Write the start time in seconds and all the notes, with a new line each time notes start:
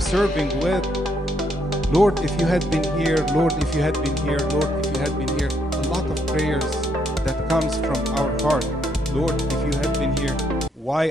0.06 G1 D3 G3 B3 G4 B4 D5 G5, closed hi-hat, crash
0.17 G4, closed hi-hat
0.28 G4
0.39 G4 B4 D5 G5, closed hi-hat
0.50 G4, closed hi-hat
0.61 G4, closed hi-hat
0.72 G4 B4 D5 G5
0.83 G4, closed hi-hat
0.94 G4, closed hi-hat
1.05 G4 B4 D5 G5, closed hi-hat
1.17 G4
1.28 G4, closed hi-hat
1.39 E4 G4 B4 E5, closed hi-hat
1.50 G4, closed hi-hat
1.61 G4
1.72 G4 B4 D5 G5, closed hi-hat
1.83 G1 G4, closed hi-hat
1.94 G4, closed hi-hat
2.05 G4
2.17 G4 B4 D5 G5, closed hi-hat
2.28 G4, closed hi-hat
2.39 G4 B4 D5 G5, closed hi-hat
2.50 G4
2.61 G4, closed hi-hat
2.72 G4 B4 D5 G5, closed hi-hat
2.83 G4, closed hi-hat
2.94 G4
3.06 F#4 B4 D5 F#5, closed hi-hat
3.16 G4 F#5, closed hi-hat
3.28 G4, closed hi-hat
3.39 E4 G4 B4 E5
3.50 G4, closed hi-hat
3.61 C2 D#3 C4 D#4 G4 C5 D#5, closed hi-hat
3.72 G4, closed hi-hat
3.83 G4
3.94 D#4 G4 C5 D#5, closed hi-hat
4.06 G4, closed hi-hat
4.17 G4, closed hi-hat
4.28 D#4 G4 C5 D5 D#5
4.39 G4, closed hi-hat
4.50 G4, closed hi-hat
4.61 D#4 G4 C5 D#5, closed hi-hat
4.72 G4
4.83 G4, closed hi-hat
4.94 C4 D#4 G4 C5, closed hi-hat
5.06 G4, closed hi-hat
5.17 G4
5.28 D#4 G4 C5 D#5, closed hi-hat
5.39 C2 G4, closed hi-hat
5.50 G4, closed hi-hat
5.61 G4
5.72 D#4 G4 C5 D#5, closed hi-hat
5.83 G4, closed hi-hat
5.94 D#4 G4 C5 D#5, closed hi-hat
6.05 G4
6.17 G4, closed hi-hat
6.28 G4 A4 C5 D#5 G5, closed hi-hat
6.39 G4, closed hi-hat
6.50 G4
6.61 G4 C5 D#5 G5, closed hi-hat
6.72 G4 A4, closed hi-hat
6.83 G4, closed hi-hat
6.94 A4 C5 D#5 A5
7.06 G4, closed hi-hat
7.17 A1 C3 E3 A3 E4 A4 C5 E5, closed hi-hat
7.28 A4, closed hi-hat
7.39 A4
7.50 E4 A4 C5 E5, closed hi-hat
7.61 A4, closed hi-hat
7.72 A4, closed hi-hat
7.83 E4 A4 C5 D5 E5
7.95 A4, closed hi-hat
8.06 A4, closed hi-hat
8.17 E4 A4 C5 E5, closed hi-hat
8.28 A4
8.39 A4, closed hi-hat
8.50 C4 E4 A4 C5, closed hi-hat
8.61 A4, closed hi-hat
8.72 A4
8.83 E4 A4 C5 E5, closed hi-hat
8.94 A1 G3 A4, closed hi-hat
9.06 A4, closed hi-hat
9.17 A4
9.28 E4 A4 C5 E5, closed hi-hat
9.39 A4, closed hi-hat
9.50 E4 A4 C5 E5, closed hi-hat
9.61 A4
9.72 A4, closed hi-hat
9.83 E4 A4 C5 E5, closed hi-hat
9.94 A4, closed hi-hat
10.06 A4
10.17 D4 E4 A4 D5, closed hi-hat
10.28 A4 G5, closed hi-hat
10.39 A4, closed hi-hat
10.50 C4 E4 A4 C5
10.61 A4, closed hi-hat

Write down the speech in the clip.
serving with. Lord, if you had been here, Lord, if you had been here, Lord, if you had been here, a lot of prayers that comes from our heart. Lord, if you had been here, why